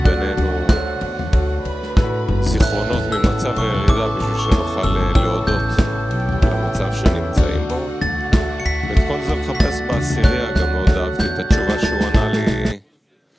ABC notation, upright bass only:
X:1
M:4/4
L:1/8
Q:"Swing 16ths" 1/4=94
K:D
V:1 name="Upright bass" clef=bass
D,, D,, D,, E,, D,, D,, A,, G,,, | A,,, A,,, A,,, B,,, A,,, A,,, E,, G,,, | A,,, A,,, A,,, B,,, A,,, A,,, E,, D,,- | D,, D,, D,, D,, D,, D,, D,, C,, |
D,, D,, D,, E,, D,, D,, A,, B,,, |]